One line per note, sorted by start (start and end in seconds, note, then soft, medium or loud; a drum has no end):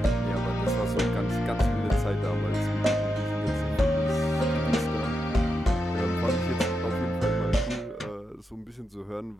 0.00 0.94 A#3 medium
0.04 0.94 A#1 loud
0.04 0.97 G3 medium
0.04 0.67 A#3 medium
0.04 0.97 D#4 medium
0.04 0.68 D5 loud
0.04 kick loud
0.04 ride medium
0.36 0.96 G4 medium
0.36 ride soft
0.67 0.97 A#3 medium
0.67 0.81 C5 medium
0.67 ride medium
0.97 1.57 A#1 loud
0.97 1.91 F3 medium
0.97 1.91 A#3 medium
0.97 1.59 A#3 medium
0.97 1.91 D4 medium
0.97 1.62 A#4 medium
0.97 snare loud
0.97 ride medium
1.29 1.90 F4 medium
1.29 ride soft
1.59 1.90 G1 loud
1.59 1.90 A#3 medium
1.59 1.89 F5 medium
1.59 kick loud
1.59 ride medium
1.90 3.44 G#1 loud
1.90 3.75 G#3 medium
1.90 3.77 G#3 medium
1.90 3.77 C4 medium
1.90 5.62 D#4 medium
1.90 2.87 F5 medium
1.90 kick loud
1.90 ride medium
2.23 2.84 C5 medium
2.23 ride soft
2.53 3.15 D#4 medium
2.53 ride medium
2.84 3.46 C5 medium
2.84 3.81 D#5 medium
2.84 snare loud
2.84 ride medium
3.16 3.77 D#4 medium
3.16 ride soft
3.46 3.76 D2 medium
3.46 3.78 C5 medium
3.46 ride medium
3.78 5.31 D#2 loud
3.78 5.62 D#3 medium
3.78 5.64 A#3 medium
3.78 5.64 C#4 medium
3.78 5.64 G4 medium
3.78 4.43 C#5 loud
3.78 kick loud
3.78 ride medium
4.08 4.71 G4 medium
4.08 ride soft
4.40 5.01 A#3 medium
4.40 4.73 C5 medium
4.40 ride medium
4.72 5.32 G4 medium
4.72 5.37 A#4 medium
4.72 snare loud
4.72 ride medium
5.03 5.64 A#3 medium
5.03 ride soft
5.34 5.64 D#2 loud
5.34 5.64 G4 medium
5.34 5.65 F5 medium
5.34 kick loud
5.34 ride medium
5.66 7.18 F2 loud
5.66 7.51 F3 medium
5.66 7.49 F3 medium
5.66 7.51 C4 medium
5.66 7.52 D#4 medium
5.66 7.52 A4 medium
5.66 6.30 F5 medium
5.66 kick loud
5.66 ride medium
5.97 6.59 A4 medium
5.97 ride soft
6.28 6.90 C4 medium
6.28 6.59 C5 medium
6.28 ride medium
6.60 7.21 A4 medium
6.60 7.22 C5 medium
6.60 snare loud
6.60 ride medium
6.90 7.51 C4 medium
6.90 ride soft
7.21 7.51 A1 loud
7.21 7.52 A4 medium
7.21 7.55 C5 medium
7.21 ride medium
7.53 8.12 D5 medium
7.53 kick loud
7.53 snare medium
7.53 crash medium
7.69 snare medium
8.00 high tom medium